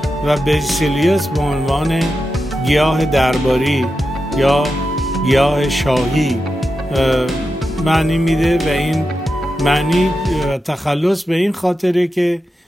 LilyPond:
<<
  \new Staff \with { instrumentName = "Ocarina" } { \time 4/4 \key a \major \tempo 4 = 91 a''8 gis''4. fis''8 fis''16 gis''8 r8 fis''16~ | fis''4 a''4 a''8. b''4~ b''16 | a''4 fis''8 e''2 r8 | r8 fis''4. b''8 a''4. | }
  \new Staff \with { instrumentName = "FM electric piano" } { \time 4/4 \key a \major <fis' a' d''>4.~ <fis' a' d''>16 r8. <fis' a' cis''>4. | <cis' e' fis' a' e''>4.~ <cis' e' fis' a' e''>16 r8. <cis' e' fis' a' e''>4. | <cis' e' fis' a' fis''>4.~ <cis' e' fis' a' fis''>16 r8. <cis' e' fis' a' e''>4. | <fis' a' d''>4.~ <fis' a' d''>16 r8. <fis' a' d''>4. | }
  \new Staff \with { instrumentName = "Clean electric guitar" } { \time 4/4 \key a \major d'16 r8 b16 r16 cis'16 r16 d'16 r16 d'16 r16 cis'16 r8 b16 a16 | a16 r8 a16 r16 b16 r16 cis'16 r16 cis'16 r16 b16 a16 r8 fis16 | a16 r8 a16 r16 b16 r16 cis'16 r16 cis'16 r16 b16 r8 a16 fis16 | d'16 r8 a16 r16 b16 r16 cis'16 r16 cis'16 r16 b16 a16 r8 a16 | }
  \new Staff \with { instrumentName = "Ambient pad" } { \time 4/4 \key a \major << { <d fis'>1 | <cis e'>1~ | <cis e'>1 | <d a fis'>1 | } \\ { <fis a>1~ | <fis a>1~ | <fis a>1~ | <fis a>1 | } >> }
  \new Staff \with { instrumentName = "Analog synth bass" } { \clef bass \time 4/4 \key a \major fis,,8 fis,,8 fis,,8 fis,8 fis,,8 fis,,8 fis,,8 e,,8 | fis,,8 fis,,8 fis,,8 fis,8 fis,,8 fis,,8 fis,,8 e,,8 | fis,,8 fis,,8 fis,,8 fis,8 fis,,8 fis,,8 fis,,8 e,,8 | fis,,8 fis,,8 fis,,8 fis,8 fis,,8 fis,,8 fis,,8 e,,8 | }
  \new DrumStaff \with { instrumentName = "Drums" } \drummode { \time 4/4 <hh bd>8 hh16 bd16 <hh sn tamb>8 hh8 <hh bd>8 <hh bd>16 hh16 <hh sn tamb>8 <hho bd>16 hh16 | <hh bd>8 hh16 bd16 <hh sn tamb>8 hh8 <hh bd>8 hh16 hh16 <hh sn tamb>8 <hho bd>16 hh16 | <hh bd>8 hh16 bd16 <hh sn tamb>8 hh8 <hh bd>8 <hh bd>16 hh16 <hh sn tamb>8 <hho bd>16 hh16 | <hh bd>8 hh16 bd16 <hh sn tamb>8 hh8 <hh bd>8 hh16 hh16 <hh sn tamb>8 <hho bd>16 hh16 | }
>>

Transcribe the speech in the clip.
و بسیلیس به عنوان گیاه درباری یا گیاه شاهی معنی میده و این معنی و تخلص به این خاطره که